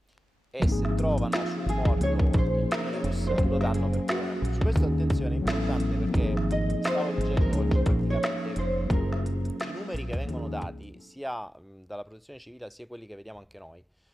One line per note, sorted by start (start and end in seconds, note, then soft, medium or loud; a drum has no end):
0.60 1.22 G#1 loud
0.60 1.95 F3 medium
0.60 1.98 A#3 medium
0.60 kick loud
0.60 closed hi-hat medium
0.66 1.99 C4 medium
0.66 2.01 D#4 medium
0.72 2.02 G#4 medium
0.85 snare soft
0.99 closed hi-hat medium
1.18 closed hi-hat soft
1.32 1.68 F4 medium
1.32 snare loud
1.32 clap medium
1.32 closed hi-hat medium
1.66 1.96 G#1 medium
1.66 2.03 G#4 medium
1.66 closed hi-hat medium
1.85 kick loud
1.97 2.30 C#2 loud
1.97 3.34 F3 medium
1.97 3.35 A#3 medium
2.01 3.37 C#4 medium
2.01 2.12 C#5 loud
2.01 closed hi-hat medium
2.06 3.38 D#4 medium
2.06 3.40 G#4 medium
2.19 kick medium
2.33 2.64 A#1 medium
2.33 kick medium
2.33 closed hi-hat medium
2.38 2.72 C5 medium
2.71 2.93 A#4 medium
2.71 snare loud
2.71 clap medium
2.71 closed hi-hat medium
2.93 3.26 C#5 medium
3.04 3.33 F1 medium
3.04 closed hi-hat medium
3.27 3.60 C5 loud
3.34 4.71 F#3 medium
3.34 4.73 A#3 medium
3.38 3.98 F#1 loud
3.38 4.74 C#4 medium
3.38 kick loud
3.38 closed hi-hat medium
3.43 3.50 F#4 medium
3.43 4.76 F5 medium
3.53 4.79 G#4 medium
3.61 3.66 A#4 medium
3.61 snare soft
3.74 4.09 G#4 medium
3.74 closed hi-hat medium
3.94 closed hi-hat soft
4.08 5.77 F#4 medium
4.08 snare loud
4.08 clap medium
4.08 closed hi-hat medium
4.42 4.72 A#1 medium
4.42 closed hi-hat medium
4.61 kick medium
4.74 5.11 D#2 loud
4.74 5.44 D#3 medium
4.74 5.45 A#3 medium
4.74 5.46 C#4 medium
4.74 kick medium
4.74 closed hi-hat medium
4.79 5.46 D#4 medium
4.79 5.47 G#4 medium
5.10 5.40 C#2 medium
5.10 kick medium
5.10 closed hi-hat medium
5.42 6.05 A1 loud
5.42 6.13 F#3 medium
5.42 6.13 B3 medium
5.42 5.53 C4 medium
5.46 6.15 E4 medium
5.46 6.16 A4 medium
5.46 snare loud
5.46 clap medium
5.46 closed hi-hat medium
5.51 6.17 C#4 medium
5.80 closed hi-hat medium
6.07 7.44 F3 medium
6.07 7.47 A#3 medium
6.13 6.74 G#1 loud
6.13 7.49 C4 medium
6.13 7.50 D#4 medium
6.13 kick loud
6.13 closed hi-hat medium
6.19 7.52 G#4 medium
6.37 snare soft
6.51 6.86 D#5 loud
6.51 closed hi-hat medium
6.70 closed hi-hat soft
6.84 7.06 C5 loud
6.84 snare loud
6.84 clap medium
6.84 closed hi-hat medium
7.06 7.40 G#4 medium
7.18 7.47 G#1 medium
7.18 closed hi-hat medium
7.37 7.75 A#4 medium
7.37 kick loud
7.46 8.84 F3 medium
7.46 8.85 A#3 medium
7.52 7.82 C#2 loud
7.52 8.87 C#4 medium
7.52 8.89 D#4 medium
7.52 closed hi-hat medium
7.58 8.90 G#4 medium
7.71 7.84 C5 medium
7.71 kick medium
7.86 8.16 A#1 medium
7.86 kick medium
7.86 closed hi-hat medium
8.10 8.58 C#5 loud
8.23 snare loud
8.23 clap medium
8.23 closed hi-hat medium
8.56 8.86 F1 medium
8.56 8.92 C5 medium
8.56 closed hi-hat medium
8.85 10.23 F#3 medium
8.85 10.24 A#3 medium
8.90 9.49 F#1 loud
8.90 10.26 C#4 medium
8.90 10.27 F4 medium
8.90 9.91 A#4 medium
8.90 kick loud
8.90 closed hi-hat medium
8.97 10.29 G#4 medium
9.12 snare soft
9.26 closed hi-hat medium
9.45 closed hi-hat soft
9.60 snare loud
9.60 clap medium
9.60 closed hi-hat medium
9.94 10.23 A#1 medium
9.94 closed hi-hat medium
10.13 kick medium
10.13 closed hi-hat soft
10.24 10.58 D#2 loud
10.24 10.95 F3 medium
10.24 10.96 A#3 medium
10.24 10.96 C#4 medium
10.29 10.97 D#4 medium
10.29 10.37 F#4 medium
10.29 closed hi-hat medium
10.37 11.01 G#4 medium
10.62 10.92 C#2 medium
10.62 kick medium
10.62 closed hi-hat medium
10.83 closed hi-hat soft
10.94 11.64 F#3 medium
10.94 11.65 B3 medium
10.94 11.66 C#4 medium
10.98 11.67 E4 medium
10.98 11.67 A4 medium